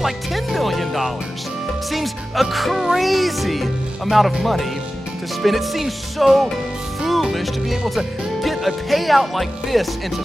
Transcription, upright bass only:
0, 0, Header, 1, 2, 480
1, 0, Start_track
1, 0, Key_signature, 1, "major"
1, 0, Tempo, 481928
1, 722, Time_signature, 4, 2, 24, 8
1, 10192, End_track
2, 0, Start_track
2, 0, Title_t, "Upright bass"
2, 0, Program_c, 0, 32
2, 0, Note_on_c, 0, 43, 96
2, 228, Note_off_c, 0, 43, 0
2, 242, Note_on_c, 0, 36, 89
2, 698, Note_off_c, 0, 36, 0
2, 721, Note_on_c, 0, 41, 97
2, 1063, Note_off_c, 0, 41, 0
2, 1081, Note_on_c, 0, 53, 83
2, 1651, Note_off_c, 0, 53, 0
2, 1676, Note_on_c, 0, 38, 96
2, 1907, Note_off_c, 0, 38, 0
2, 1919, Note_on_c, 0, 33, 92
2, 2148, Note_off_c, 0, 33, 0
2, 2154, Note_on_c, 0, 33, 93
2, 2614, Note_off_c, 0, 33, 0
2, 2633, Note_on_c, 0, 31, 88
2, 2979, Note_off_c, 0, 31, 0
2, 2995, Note_on_c, 0, 43, 89
2, 3569, Note_off_c, 0, 43, 0
2, 3592, Note_on_c, 0, 36, 102
2, 3825, Note_off_c, 0, 36, 0
2, 3834, Note_on_c, 0, 43, 89
2, 4066, Note_off_c, 0, 43, 0
2, 4079, Note_on_c, 0, 36, 93
2, 4537, Note_off_c, 0, 36, 0
2, 4556, Note_on_c, 0, 41, 90
2, 4901, Note_off_c, 0, 41, 0
2, 4916, Note_on_c, 0, 53, 90
2, 5489, Note_off_c, 0, 53, 0
2, 5512, Note_on_c, 0, 38, 107
2, 5745, Note_off_c, 0, 38, 0
2, 5758, Note_on_c, 0, 33, 87
2, 5988, Note_off_c, 0, 33, 0
2, 5995, Note_on_c, 0, 38, 87
2, 6455, Note_off_c, 0, 38, 0
2, 6477, Note_on_c, 0, 31, 100
2, 6822, Note_off_c, 0, 31, 0
2, 6841, Note_on_c, 0, 43, 86
2, 7412, Note_off_c, 0, 43, 0
2, 7439, Note_on_c, 0, 36, 96
2, 7668, Note_off_c, 0, 36, 0
2, 7678, Note_on_c, 0, 43, 94
2, 7908, Note_off_c, 0, 43, 0
2, 7914, Note_on_c, 0, 38, 88
2, 8374, Note_off_c, 0, 38, 0
2, 8399, Note_on_c, 0, 41, 97
2, 8742, Note_off_c, 0, 41, 0
2, 8762, Note_on_c, 0, 53, 90
2, 9331, Note_off_c, 0, 53, 0
2, 9356, Note_on_c, 0, 38, 108
2, 9586, Note_off_c, 0, 38, 0
2, 9599, Note_on_c, 0, 33, 88
2, 9828, Note_off_c, 0, 33, 0
2, 9843, Note_on_c, 0, 33, 92
2, 10192, Note_off_c, 0, 33, 0
2, 10192, End_track
0, 0, End_of_file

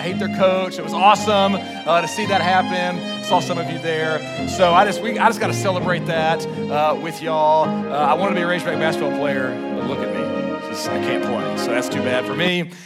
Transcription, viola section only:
0, 0, Header, 1, 2, 480
1, 0, Start_track
1, 0, Key_signature, -4, "major"
1, 0, Tempo, 355872
1, 132, Time_signature, 3, 2, 24, 8
1, 7331, Tempo, 365631
1, 11171, Tempo, 355240
1, 16735, End_track
2, 0, Start_track
2, 0, Title_t, "Viola section"
2, 0, Program_c, 0, 48
2, 608, Note_on_c, 0, 56, 55
2, 614, Note_on_c, 0, 61, 48
2, 971, Note_off_c, 0, 56, 0
2, 974, Note_off_c, 0, 61, 0
2, 1099, Note_on_c, 0, 56, 54
2, 1102, Note_on_c, 0, 61, 50
2, 1457, Note_off_c, 0, 56, 0
2, 1459, Note_off_c, 0, 61, 0
2, 2059, Note_on_c, 0, 61, 52
2, 2067, Note_on_c, 0, 58, 54
2, 2415, Note_off_c, 0, 61, 0
2, 2419, Note_off_c, 0, 58, 0
2, 2533, Note_on_c, 0, 61, 60
2, 2535, Note_on_c, 0, 58, 55
2, 2891, Note_off_c, 0, 61, 0
2, 2892, Note_off_c, 0, 58, 0
2, 3496, Note_on_c, 0, 60, 60
2, 3498, Note_on_c, 0, 56, 54
2, 3851, Note_off_c, 0, 60, 0
2, 3852, Note_off_c, 0, 56, 0
2, 3969, Note_on_c, 0, 60, 66
2, 3973, Note_on_c, 0, 56, 61
2, 4329, Note_off_c, 0, 60, 0
2, 4331, Note_off_c, 0, 56, 0
2, 4922, Note_on_c, 0, 58, 65
2, 4926, Note_on_c, 0, 60, 67
2, 5282, Note_off_c, 0, 58, 0
2, 5284, Note_off_c, 0, 60, 0
2, 5418, Note_on_c, 0, 60, 73
2, 5422, Note_on_c, 0, 58, 70
2, 5771, Note_off_c, 0, 60, 0
2, 5773, Note_off_c, 0, 58, 0
2, 6364, Note_on_c, 0, 56, 73
2, 6366, Note_on_c, 0, 60, 72
2, 6723, Note_off_c, 0, 56, 0
2, 6724, Note_off_c, 0, 60, 0
2, 6843, Note_on_c, 0, 60, 67
2, 6847, Note_on_c, 0, 56, 73
2, 7204, Note_off_c, 0, 60, 0
2, 7205, Note_off_c, 0, 56, 0
2, 7327, Note_on_c, 0, 58, 65
2, 7332, Note_on_c, 0, 56, 62
2, 7678, Note_off_c, 0, 58, 0
2, 7680, Note_off_c, 0, 56, 0
2, 7797, Note_on_c, 0, 60, 58
2, 7798, Note_on_c, 0, 56, 64
2, 8153, Note_off_c, 0, 56, 0
2, 8153, Note_off_c, 0, 60, 0
2, 8266, Note_on_c, 0, 55, 59
2, 8266, Note_on_c, 0, 61, 55
2, 8632, Note_off_c, 0, 55, 0
2, 8632, Note_off_c, 0, 61, 0
2, 9242, Note_on_c, 0, 60, 47
2, 9243, Note_on_c, 0, 56, 50
2, 9605, Note_off_c, 0, 60, 0
2, 9606, Note_off_c, 0, 56, 0
2, 9727, Note_on_c, 0, 60, 50
2, 9728, Note_on_c, 0, 56, 49
2, 10091, Note_off_c, 0, 56, 0
2, 10091, Note_off_c, 0, 60, 0
2, 10213, Note_on_c, 0, 51, 63
2, 10437, Note_off_c, 0, 51, 0
2, 10457, Note_on_c, 0, 55, 61
2, 10695, Note_off_c, 0, 55, 0
2, 10704, Note_on_c, 0, 56, 61
2, 11165, Note_off_c, 0, 56, 0
2, 11179, Note_on_c, 0, 60, 65
2, 11655, Note_on_c, 0, 61, 60
2, 11657, Note_off_c, 0, 60, 0
2, 12128, Note_off_c, 0, 61, 0
2, 12129, Note_on_c, 0, 56, 64
2, 12607, Note_off_c, 0, 56, 0
2, 12622, Note_on_c, 0, 53, 65
2, 13090, Note_on_c, 0, 55, 69
2, 13100, Note_off_c, 0, 53, 0
2, 13326, Note_on_c, 0, 56, 76
2, 13335, Note_off_c, 0, 55, 0
2, 13574, Note_off_c, 0, 56, 0
2, 13581, Note_on_c, 0, 58, 75
2, 14046, Note_off_c, 0, 58, 0
2, 14062, Note_on_c, 0, 58, 78
2, 14531, Note_off_c, 0, 58, 0
2, 14535, Note_on_c, 0, 61, 79
2, 15006, Note_off_c, 0, 61, 0
2, 15020, Note_on_c, 0, 60, 80
2, 15258, Note_off_c, 0, 60, 0
2, 15259, Note_on_c, 0, 63, 80
2, 15492, Note_off_c, 0, 63, 0
2, 15497, Note_on_c, 0, 61, 77
2, 15735, Note_off_c, 0, 61, 0
2, 15744, Note_on_c, 0, 60, 80
2, 15975, Note_on_c, 0, 63, 90
2, 15977, Note_off_c, 0, 60, 0
2, 16678, Note_off_c, 0, 63, 0
2, 16735, End_track
0, 0, End_of_file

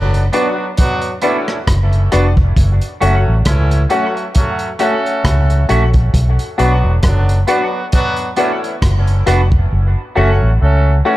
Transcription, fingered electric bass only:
0, 0, Header, 1, 2, 480
1, 0, Start_track
1, 0, Key_signature, 2, "minor"
1, 0, Tempo, 892857
1, 1380, Time_signature, 4, 2, 24, 8
1, 6004, End_track
2, 0, Start_track
2, 0, Title_t, "Fingered electric bass"
2, 0, Program_c, 0, 33
2, 0, Note_on_c, 0, 30, 98
2, 151, Note_off_c, 0, 30, 0
2, 904, Note_on_c, 0, 30, 92
2, 1112, Note_off_c, 0, 30, 0
2, 1149, Note_on_c, 0, 29, 90
2, 1354, Note_off_c, 0, 29, 0
2, 1382, Note_on_c, 0, 30, 105
2, 1499, Note_off_c, 0, 30, 0
2, 1627, Note_on_c, 0, 30, 84
2, 1741, Note_off_c, 0, 30, 0
2, 1763, Note_on_c, 0, 33, 77
2, 1851, Note_off_c, 0, 33, 0
2, 1863, Note_on_c, 0, 37, 100
2, 2071, Note_off_c, 0, 37, 0
2, 2824, Note_on_c, 0, 37, 90
2, 3032, Note_off_c, 0, 37, 0
2, 3066, Note_on_c, 0, 34, 89
2, 3273, Note_off_c, 0, 34, 0
2, 3303, Note_on_c, 0, 35, 104
2, 3420, Note_off_c, 0, 35, 0
2, 3547, Note_on_c, 0, 35, 79
2, 3662, Note_off_c, 0, 35, 0
2, 3679, Note_on_c, 0, 28, 80
2, 3770, Note_off_c, 0, 28, 0
2, 3784, Note_on_c, 0, 30, 99
2, 3993, Note_off_c, 0, 30, 0
2, 4746, Note_on_c, 0, 30, 82
2, 4954, Note_off_c, 0, 30, 0
2, 4987, Note_on_c, 0, 29, 90
2, 5195, Note_off_c, 0, 29, 0
2, 5228, Note_on_c, 0, 30, 101
2, 5343, Note_off_c, 0, 30, 0
2, 5469, Note_on_c, 0, 30, 81
2, 5584, Note_off_c, 0, 30, 0
2, 5605, Note_on_c, 0, 33, 84
2, 5694, Note_off_c, 0, 33, 0
2, 5709, Note_on_c, 0, 37, 89
2, 5917, Note_off_c, 0, 37, 0
2, 6004, End_track
0, 0, End_of_file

